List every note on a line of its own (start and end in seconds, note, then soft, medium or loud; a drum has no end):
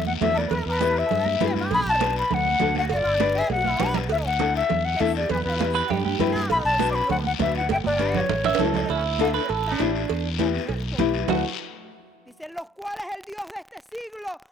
0.00 0.15 E2 medium
0.06 0.13 F#5 medium
0.06 high conga medium
0.21 0.45 E2 medium
0.21 0.42 D4 medium
0.21 0.43 E4 medium
0.21 0.43 A4 medium
0.21 0.39 E5 medium
0.21 cowbell medium
0.21 high conga medium
0.21 low conga medium
0.21 low timbale medium
0.21 short guiro medium
0.36 0.52 D5 medium
0.36 high conga medium
0.36 short guiro medium
0.51 0.63 E2 medium
0.51 0.58 B4 medium
0.51 cowbell loud
0.51 high conga soft
0.51 low conga medium
0.51 long guiro medium
0.66 1.02 E2 medium
0.66 1.00 B4 medium
0.81 1.02 E4 medium
0.81 1.03 G4 medium
0.81 1.03 B4 medium
0.81 cowbell medium
0.81 high conga medium
0.81 short guiro medium
0.96 1.44 E5 medium
0.96 short guiro medium
1.11 1.35 G2 medium
1.11 cowbell medium
1.11 high conga soft
1.11 low conga medium
1.11 long guiro medium
1.26 high conga medium
1.40 1.72 G2 medium
1.40 1.62 E4 medium
1.40 1.62 G4 medium
1.40 1.62 B4 medium
1.40 cowbell medium
1.40 high conga medium
1.40 low conga medium
1.40 low timbale medium
1.40 short guiro medium
1.56 high conga medium
1.56 short guiro medium
1.71 1.83 B1 loud
1.71 1.80 B5 loud
1.71 cowbell loud
1.71 high conga soft
1.71 low conga medium
1.71 long guiro medium
1.86 2.22 B1 loud
1.86 2.16 A5 loud
2.00 2.22 D4 medium
2.00 2.22 F#4 medium
2.00 2.22 B4 medium
2.00 cowbell medium
2.00 high conga medium
2.00 short guiro medium
2.16 2.35 B5 medium
2.16 short guiro medium
2.31 2.55 D2 medium
2.31 2.77 F#5 loud
2.31 cowbell medium
2.31 high conga soft
2.31 low conga medium
2.31 long guiro medium
2.45 high conga medium
2.60 2.92 D2 medium
2.60 2.82 D4 medium
2.60 2.82 F#4 medium
2.60 2.82 A4 medium
2.60 cowbell medium
2.60 high conga medium
2.60 low conga medium
2.60 low timbale medium
2.60 short guiro medium
2.75 2.84 F#5 medium
2.75 high conga medium
2.75 short guiro medium
2.90 3.02 G1 medium
2.90 3.40 D5 loud
2.90 cowbell loud
2.90 high conga soft
2.90 long guiro medium
3.05 3.41 G1 medium
3.20 3.41 D4 medium
3.20 3.41 G4 medium
3.20 3.41 B4 medium
3.20 cowbell medium
3.20 high conga medium
3.20 short guiro medium
3.35 3.50 E5 medium
3.35 short guiro medium
3.50 3.74 B1 medium
3.50 3.93 F#5 loud
3.50 cowbell medium
3.50 high conga medium
3.50 long guiro medium
3.64 high conga medium
3.79 4.10 B1 medium
3.79 4.01 D4 medium
3.79 4.01 G4 medium
3.79 4.01 B4 medium
3.79 cowbell medium
3.79 low conga medium
3.79 low timbale medium
3.79 short guiro medium
3.94 low conga medium
3.94 short guiro medium
4.09 4.22 D2 loud
4.09 4.18 E5 medium
4.09 cowbell loud
4.09 high conga soft
4.09 long guiro medium
4.26 4.61 D2 medium
4.26 4.54 F#5 medium
4.39 4.61 D4 medium
4.39 4.61 E4 medium
4.39 4.61 A4 medium
4.39 cowbell medium
4.39 high conga loud
4.39 short guiro medium
4.55 4.87 E5 medium
4.55 short guiro medium
4.70 4.94 E2 medium
4.70 cowbell medium
4.70 high conga soft
4.70 low conga medium
4.70 long guiro medium
4.85 5.02 F#5 medium
5.00 5.24 E2 medium
5.00 5.21 D4 medium
5.00 5.21 E4 medium
5.00 5.21 A4 medium
5.00 5.15 E5 medium
5.00 cowbell medium
5.00 high conga medium
5.00 short guiro medium
5.15 5.32 D5 medium
5.15 short guiro medium
5.29 5.42 E2 loud
5.29 5.44 B4 medium
5.29 cowbell loud
5.29 high conga soft
5.29 low conga medium
5.29 long guiro medium
5.44 5.81 E2 medium
5.44 5.73 B4 medium
5.59 5.81 E4 medium
5.59 5.81 G4 medium
5.59 5.82 B4 medium
5.59 cowbell medium
5.59 high conga medium
5.59 short guiro medium
5.75 5.89 B4 loud
5.75 short guiro medium
5.90 6.14 G2 medium
5.90 6.04 G4 loud
5.90 cowbell medium
5.90 high conga soft
5.90 low conga medium
5.90 long guiro medium
6.05 6.40 G4 medium
6.05 high conga medium
6.19 6.51 G2 medium
6.19 6.41 E4 medium
6.19 6.41 G4 medium
6.19 6.41 B4 loud
6.19 cowbell medium
6.19 high conga medium
6.19 low conga medium
6.19 low timbale medium
6.19 short guiro medium
6.35 high conga medium
6.35 short guiro medium
6.50 6.62 B1 medium
6.50 6.58 B5 loud
6.50 cowbell loud
6.50 long guiro medium
6.65 7.01 B1 loud
6.65 6.89 A5 loud
6.79 7.00 D4 medium
6.79 7.01 F#4 medium
6.79 7.01 B4 medium
6.79 cowbell medium
6.79 high conga medium
6.79 short guiro medium
6.91 7.10 B5 medium
6.91 6.96 D6 medium
6.95 short guiro medium
7.09 7.33 D2 medium
7.09 7.17 F#5 medium
7.09 cowbell medium
7.09 high conga soft
7.09 low conga medium
7.09 long guiro medium
7.24 7.32 F#5 medium
7.24 high conga medium
7.39 7.71 D2 medium
7.39 7.60 D4 medium
7.39 7.60 F#4 medium
7.39 7.60 B4 medium
7.39 7.54 E5 medium
7.39 cowbell medium
7.39 high conga medium
7.39 low conga medium
7.39 low timbale medium
7.39 short guiro medium
7.55 7.70 F#5 medium
7.55 short guiro medium
7.69 7.82 G1 medium
7.69 7.77 G5 loud
7.69 cowbell loud
7.69 high conga medium
7.69 long guiro medium
7.84 8.20 G1 medium
7.84 8.18 D5 medium
7.84 high conga medium
7.99 8.20 D4 medium
7.99 8.20 G4 medium
7.99 8.21 B4 medium
7.99 cowbell medium
7.99 high conga medium
7.99 short guiro medium
8.14 8.75 C#5 medium
8.14 low conga medium
8.14 short guiro medium
8.29 8.53 A1 medium
8.29 cowbell medium
8.29 low conga medium
8.29 long guiro medium
8.44 8.60 E5 loud
8.44 low conga medium
8.44 high timbale medium
8.55 low conga loud
8.55 high timbale medium
8.59 8.84 C#2 medium
8.59 8.80 C#4 medium
8.59 8.80 E4 medium
8.59 8.81 A4 medium
8.59 8.88 A4 medium
8.59 cowbell medium
8.59 short guiro medium
8.65 low timbale medium
8.74 low conga medium
8.74 low timbale medium
8.74 short guiro medium
8.89 9.37 D2 medium
8.89 9.31 E4 medium
8.89 cowbell loud
8.89 high conga soft
8.89 long guiro medium
9.19 9.40 D4 medium
9.19 9.41 E4 medium
9.19 9.41 A4 loud
9.19 cowbell medium
9.19 high conga medium
9.19 short guiro medium
9.34 9.49 B4 loud
9.34 short guiro medium
9.49 9.74 A1 medium
9.49 9.72 A4 loud
9.49 cowbell medium
9.49 high conga soft
9.49 long guiro medium
9.72 10.28 D4 medium
9.79 10.04 A1 medium
9.79 10.00 D4 medium
9.79 10.00 E4 medium
9.79 10.01 G4 medium
9.79 cowbell medium
9.79 high conga medium
9.79 low timbale medium
9.79 short guiro medium
9.95 short guiro medium
10.09 10.57 E2 loud
10.09 cowbell loud
10.09 high conga soft
10.09 long guiro medium
10.38 10.60 B3 medium
10.38 10.60 E4 medium
10.38 10.60 G4 loud
10.38 cowbell medium
10.38 high conga medium
10.38 short guiro medium
10.55 short guiro medium
10.69 10.93 B1 medium
10.69 cowbell medium
10.69 high conga soft
10.69 long guiro medium
10.99 11.23 B1 loud
10.99 11.20 B3 medium
10.99 11.20 E4 medium
10.99 11.20 G4 loud
10.99 cowbell medium
10.99 high conga medium
10.99 low conga medium
10.99 short guiro medium
11.14 short guiro medium
11.28 11.43 D2 medium
11.28 11.43 A3 medium
11.28 11.43 D4 medium
11.28 11.43 F#4 medium
11.28 low conga loud
11.28 low timbale loud
11.28 long guiro loud